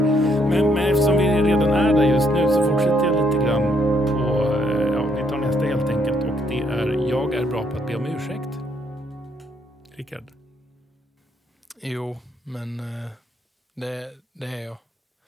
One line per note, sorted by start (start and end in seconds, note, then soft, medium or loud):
0.00 12.26 C#2 medium
0.00 12.25 C#3 medium
0.00 12.15 G#3 medium
0.00 12.16 D#4 medium
0.00 5.97 G#4 medium
0.00 12.19 G#4 medium
0.00 12.16 C5 medium
5.67 12.15 F#4 medium